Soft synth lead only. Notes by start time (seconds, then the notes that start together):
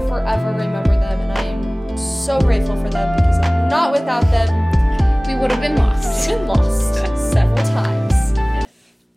Already playing: C5
0.09 E5
2.95 F5
3.90 D#5
3.98 E5
4.49 A5
5.01 G5
6.05 E5
6.56 D5
7.60 E5
8.11 G5
8.37 A5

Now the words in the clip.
forever remember them and i am so grateful for them because if not without them we would have been lost. been lost several times yes.